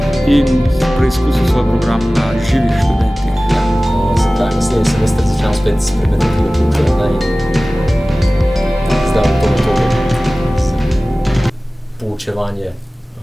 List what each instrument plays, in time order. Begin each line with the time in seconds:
Already playing: detuned saw bass D#1, tine electric piano F3 C4 G4, violin section G3 F4 C5, vibraphone D5
0.00 snare
0.13 detuned saw bass D#1, vibraphone C5, closed hi-hat
0.47 closed hi-hat
0.66 kick
0.80 tine electric piano F3 C4 G4, snare, closed hi-hat
0.99 kick
1.14 detuned saw bass A#1, closed hi-hat
1.35 snare
1.48 detuned saw bass G1, tine electric piano F3 A#3 A4, kick, closed hi-hat
1.82 closed hi-hat
2.01 closed hi-hat
2.15 vibraphone D5, snare, closed hi-hat
2.49 vibraphone F5, kick, closed hi-hat
2.69 snare
2.78 vibraphone A5, closed hi-hat
2.82 detuned saw bass C2, vibraphone G5, kick
3.01 kick
3.16 detuned saw bass G1, closed hi-hat
3.37 vibraphone A5
3.49 tine electric piano F3 A#3 A4, snare, open hi-hat
3.83 detuned saw bass F1, vibraphone A#5, closed hi-hat
4.16 detuned saw bass G1, tine electric piano F3 A#3 A4, vibraphone G5, kick, closed hi-hat
4.36 closed hi-hat
4.51 closed hi-hat
4.70 closed hi-hat
4.85 snare, closed hi-hat
5.18 kick, closed hi-hat
5.39 snare
5.52 detuned saw bass G1, closed hi-hat
5.87 closed hi-hat
6.05 kick
6.19 tine electric piano F3 A#3 A4, snare, closed hi-hat
6.39 kick
6.53 detuned saw bass D2, closed hi-hat
6.74 snare
6.86 detuned saw bass D#1, tine electric piano F3 C4 G4, violin section G3 F4 C5, kick, closed hi-hat
7.21 vibraphone A#4, closed hi-hat
7.40 closed hi-hat
7.54 snare, closed hi-hat
7.88 vibraphone D5, kick, closed hi-hat
8.09 snare
8.22 detuned saw bass G1, vibraphone C5, kick, closed hi-hat
8.41 kick
8.56 detuned saw bass D#1, vibraphone D5, closed hi-hat
8.88 tine electric piano F3 C4 G4, vibraphone D#5, snare, open hi-hat
9.23 detuned saw bass C2, vibraphone F5, snare, closed hi-hat
9.43 snare, closed hi-hat
9.55 detuned saw bass D#1, tine electric piano F3 C4 G4, vibraphone G5, closed hi-hat
9.59 snare
9.76 snare, closed hi-hat
9.90 snare, closed hi-hat
10.09 snare, closed hi-hat
10.24 snare, closed hi-hat
10.58 kick, closed hi-hat
10.78 snare
10.91 detuned saw bass D#1, kick, closed hi-hat
11.25 detuned saw bass G1, snare, closed hi-hat
11.35 snare, closed hi-hat
11.43 tine electric piano F3 C4 C5, snare, closed hi-hat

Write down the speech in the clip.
In preizkusil svoj program na živih študentih. Ja, uh, se pravi, naslednji semester začnem spet s predmetom, ki ga poučujem. Ne, in, uh, zdaj bom to metodo uh, za poučevanje uh,